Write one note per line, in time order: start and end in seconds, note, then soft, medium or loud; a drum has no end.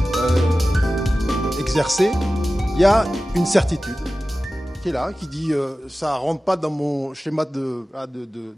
0.00 0.56 D4 medium
0.00 4.35 G4 medium
0.00 1.52 A5 medium
0.00 7.30 D6 medium
0.05 closed hi-hat soft
0.05 tambourine soft
0.13 0.29 E6 medium
0.13 cross-stick medium
0.13 open hi-hat loud
0.13 tambourine medium
0.28 0.61 E2 medium
0.28 closed hi-hat medium
0.28 tambourine soft
0.36 snare loud
0.36 tambourine soft
0.51 closed hi-hat medium
0.51 tambourine soft
0.57 1.03 A1 loud
0.57 2.38 C5 medium
0.57 cross-stick soft
0.57 open hi-hat loud
0.57 tambourine loud
0.75 1.06 G6 medium
0.75 kick loud
0.75 closed hi-hat medium
0.75 tambourine soft
0.82 1.40 A3 medium
0.82 1.40 C4 medium
0.82 1.40 E4 medium
0.82 1.40 G4 loud
0.82 tambourine medium
0.98 closed hi-hat soft
0.98 tambourine soft
1.06 1.18 E1 medium
1.06 kick loud
1.06 open hi-hat loud
1.06 tambourine medium
1.20 1.49 A1 medium
1.20 closed hi-hat medium
1.20 tambourine soft
1.29 1.44 D6 medium
1.29 snare loud
1.29 tambourine medium
1.43 1.51 A3 medium
1.43 1.51 C4 medium
1.43 1.51 E4 medium
1.43 1.51 G4 loud
1.43 tambourine soft
1.52 open hi-hat loud
1.52 tambourine medium
1.67 1.73 G1 medium
1.67 closed hi-hat medium
1.67 tambourine soft
1.75 1.90 A#5 medium
1.75 tambourine medium
1.90 closed hi-hat soft
1.90 tambourine soft
1.98 2.14 G5 loud
1.98 cross-stick medium
1.98 open hi-hat loud
1.98 tambourine medium
2.13 2.46 D2 loud
2.13 2.88 G3 medium
2.13 2.88 A#3 medium
2.13 2.88 D4 medium
2.13 2.88 F4 medium
2.13 4.28 F5 medium
2.13 closed hi-hat medium
2.13 tambourine soft
2.21 snare loud
2.21 tambourine soft
2.36 closed hi-hat medium
2.36 tambourine soft
2.44 2.88 G1 loud
2.44 4.35 A#5 medium
2.44 open hi-hat loud
2.44 tambourine medium
2.59 2.90 G5 medium
2.59 kick loud
2.59 closed hi-hat medium
2.59 tambourine soft
2.67 tambourine medium
2.82 closed hi-hat soft
2.82 tambourine soft
2.90 3.02 G1 medium
2.90 3.01 G3 medium
2.90 3.01 A#3 medium
2.90 3.01 D4 medium
2.90 3.01 F4 medium
2.90 kick loud
2.90 open hi-hat loud
2.90 tambourine medium
3.05 3.11 G3 loud
3.05 3.11 A#3 medium
3.05 3.11 D4 medium
3.05 3.11 F4 loud
3.05 closed hi-hat medium
3.05 tambourine soft
3.13 snare loud
3.13 tambourine medium
3.28 3.35 D1 medium
3.28 tambourine soft
3.36 3.47 G3 medium
3.36 3.47 A#3 medium
3.36 3.47 D4 medium
3.36 3.47 F4 loud
3.36 3.66 G5 loud
3.36 open hi-hat loud
3.36 tambourine medium
3.51 closed hi-hat medium
3.51 tambourine soft
3.60 3.71 C2 loud
3.60 5.44 A#4 medium
3.60 kick loud
3.60 tambourine soft
3.75 5.44 D#5 medium
3.75 closed hi-hat soft
3.75 tambourine soft
3.83 3.98 G6 loud
3.83 cross-stick medium
3.83 open hi-hat loud
3.83 tambourine medium
3.97 4.30 G1 loud
3.97 closed hi-hat medium
3.97 tambourine soft
4.04 5.44 C6 medium
4.04 snare loud
4.04 tambourine soft
4.20 closed hi-hat medium
4.20 tambourine soft
4.29 4.72 C2 loud
4.29 open hi-hat loud
4.29 tambourine loud
4.44 4.75 A#6 medium
4.44 kick loud
4.44 closed hi-hat medium
4.52 5.09 C4 medium
4.52 5.09 D#4 medium
4.52 5.09 G4 medium
4.52 5.09 A#4 loud
4.52 tambourine soft
4.67 closed hi-hat soft
4.67 tambourine soft
4.75 4.87 G1 medium
4.75 kick loud
4.75 open hi-hat loud
4.75 tambourine medium
4.90 5.31 C2 loud
4.90 closed hi-hat medium
4.90 tambourine soft
4.98 5.14 F6 medium
4.98 snare loud
4.98 tambourine soft
5.13 5.23 C4 medium
5.13 5.23 D#4 medium
5.13 5.23 G4 medium
5.13 5.23 A#4 loud
5.13 tambourine soft
5.21 5.37 F6 medium
5.21 open hi-hat loud
5.21 tambourine medium
5.36 5.43 C2 medium
5.36 closed hi-hat medium
5.36 tambourine soft
5.44 7.29 A4 medium
5.44 5.90 D6 medium
5.44 tambourine medium
5.59 closed hi-hat soft
5.59 tambourine soft
5.67 cross-stick medium
5.67 open hi-hat loud
5.67 tambourine medium
5.82 6.11 B1 loud
5.82 6.58 B3 medium
5.82 6.58 D4 medium
5.82 6.58 F#4 medium
5.82 6.58 A4 medium
5.82 kick medium
5.82 closed hi-hat medium
5.82 tambourine soft
5.90 snare loud
5.90 tambourine medium
6.05 7.29 B5 medium
6.05 closed hi-hat medium
6.05 tambourine soft
6.13 6.57 B1 loud
6.13 6.29 B5 medium
6.13 cross-stick soft
6.13 open hi-hat loud
6.13 tambourine loud
6.28 7.29 D5 medium
6.28 kick loud
6.28 closed hi-hat medium
6.28 tambourine soft
6.37 tambourine medium
6.52 closed hi-hat soft
6.52 tambourine soft
6.60 6.71 F#1 medium
6.60 6.70 B3 medium
6.60 6.70 D4 medium
6.60 6.70 F#4 medium
6.60 6.70 A4 medium
6.60 7.06 B5 medium
6.60 kick loud
6.60 open hi-hat loud
6.60 tambourine medium
6.75 6.81 D2 medium
6.75 6.80 B3 loud
6.75 6.80 D4 medium
6.75 6.80 F#4 medium
6.75 6.80 A4 loud
6.75 closed hi-hat medium
6.75 tambourine soft
6.83 snare loud
6.83 open hi-hat medium
6.83 tambourine medium
6.98 tambourine soft
7.06 7.25 F#1 medium
7.06 7.16 B3 medium
7.06 7.16 D4 medium
7.06 7.16 F#4 medium
7.06 7.16 A4 loud
7.06 open hi-hat loud
7.06 tambourine medium
7.21 closed hi-hat medium
7.21 tambourine soft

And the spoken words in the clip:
euh, exercée, il y a une certitude qui est là, qui dit euh, ça ne rentre pas dans mon schéma de,